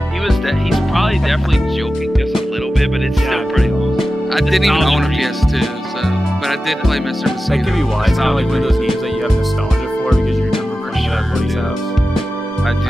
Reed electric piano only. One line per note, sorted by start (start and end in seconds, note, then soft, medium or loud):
0.00 0.28 G3 medium
0.00 0.29 B3 medium
0.00 0.30 D4 medium
0.00 0.30 F#4 medium
0.28 0.69 G3 loud
0.28 0.71 B3 medium
0.28 0.71 D4 medium
0.28 0.71 F#4 loud
0.70 1.37 G3 medium
0.70 1.37 A#3 medium
0.70 1.38 C#4 medium
0.70 0.78 D4 medium
0.78 1.41 E4 medium
1.52 2.73 F#3 medium
1.52 2.73 A3 medium
1.52 2.73 C4 medium
1.52 1.60 D#4 medium
1.60 2.77 E4 medium
3.56 4.47 F#3 medium
3.56 4.48 A3 medium
3.56 4.48 C4 medium
3.56 4.48 E4 medium
4.79 5.99 F#3 medium
4.79 6.00 A3 medium
4.79 6.00 C4 medium
4.79 6.00 E4 medium
6.84 7.75 F#3 medium
6.84 7.75 A3 medium
6.84 7.76 C4 medium
6.84 7.75 E4 loud
8.06 9.27 G3 medium
8.06 9.27 B3 medium
8.06 9.27 C4 medium
8.06 9.28 E4 medium
10.11 11.02 G3 medium
10.11 11.02 B3 medium
10.11 11.02 C4 medium
10.11 11.03 E4 medium
11.34 12.54 G3 medium
11.34 12.55 B3 medium
11.34 12.55 D4 medium
11.34 12.55 F#4 medium